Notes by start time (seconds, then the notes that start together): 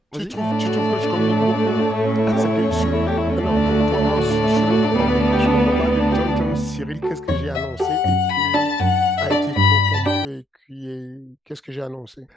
0.36 A2 A3 D5
0.51 D4
0.66 F#4
0.78 D4
0.89 A3
1.03 D4
1.15 A2 F#4
1.29 D4
1.42 A3
1.54 D4
1.66 F#4
1.79 D4
1.91 A2 A3 C#5
2.04 C#4
2.18 E4
2.32 G4
2.44 E4
2.58 C#4
2.68 E2 A3
2.82 C#4
2.93 E4
3.07 G4
3.18 E4
3.30 C#4
3.43 D2 A3 D5
3.56 D4
3.68 F#4
3.80 D4
3.92 A3
4.05 D4
4.18 A2 F#4
4.30 D4
4.44 A3
4.56 D4
4.70 F#4
4.84 D4
4.95 D2 G3 B3
5.08 B3
5.19 D4
5.32 G4
5.46 D4
5.58 B3
5.72 D2 G3
5.85 B3
5.99 D4
6.12 G4
6.27 D4
6.39 B3
6.52 D2
7.03 F#4 A4
7.28 E2 C#5
7.55 E5
7.79 G4 A4 F#5
8.05 F#2
8.30 B5
8.54 D4 A4 A5
8.79 F#2 F#5
9.18 E5
9.30 D4 A4 D5
9.56 G2 B5
9.94 A5
10.06 D4 G4 G5